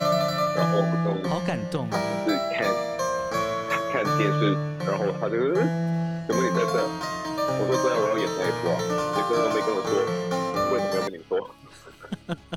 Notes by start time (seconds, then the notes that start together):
Already playing: F3 D4
0.05 D5
0.12 E5
0.21 D5
0.29 E5
0.38 D5
0.57 E3 D5
1.24 F3
1.92 G3 E4 A#4
2.29 E5
2.62 A#3 D5
2.99 C5
3.32 A2 E4 C#5
3.70 C#5
4.05 D3 D4 D5
4.80 F3
5.55 E3
6.30 F2 C5
6.55 A3
6.68 F5
6.78 D#4
7.01 F4 D#5
7.25 D#4
7.38 D5
7.48 C3
7.72 D#4 C5
7.95 A3
8.18 D#4
8.27 A4
8.42 A#2 A#4
8.66 F3
8.79 A4
8.90 D4
8.98 F4
9.13 F4 G4
9.33 D4 E4
9.51 F4
9.61 A#3
9.85 A2 A4
10.07 F3
10.31 C4 F4
10.54 G2 D5
10.78 G3
10.92 A5
11.02 A#3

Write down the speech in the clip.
然后我都好感动，他不是看他看电视，然后他就嗯，怎么你在这？我说对啊，我要演那一部啊，你根本没跟我说。为什么要跟你说？